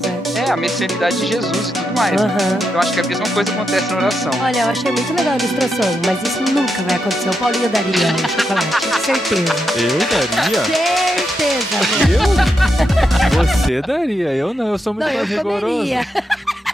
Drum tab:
CC |----------------|----------------|----------------|----------------|
HH |x-oxx-oxx-oxxxox|x-oxx-oxx-oxxxox|x-oxx-oxx-oxxxox|x-oxx-oxx-oxxxox|
CP |----------------|----------------|----------------|----------------|
SD |o--o--o-o-----o-|o-----o-o--o--o-|o--o--o-o-----o-|o-o-o-o-o-o-o-o-|
BD |----------------|----------------|----------------|----------------|

CC |----------------|----------------|----------------|x---------------|
HH |x-oxx-oxx-oxxxox|x-oxx-oxx-oxxxox|xxoxxxoxx-oxxxox|x-oxx-oxx-oxx-ox|
CP |----------------|----------------|----------------|----x-------x---|
SD |o-o-o-o-o-o-o-o-|oooooooooooooooo|oooooooooooooooo|----------------|
BD |----------------|----------------|----------------|o---o---o---o---|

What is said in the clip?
Deus, é. É. a messianidade de Jesus e tudo mais. Uhum. Né? Então, acho que a mesma coisa acontece na oração. Olha, eu achei muito legal a ilustração, mas isso nunca vai acontecer. O Paulinho daria o chocolate, certeza. Eu daria? Certeza, mano. Eu? Você daria, eu não, eu sou muito não, mais eu rigoroso.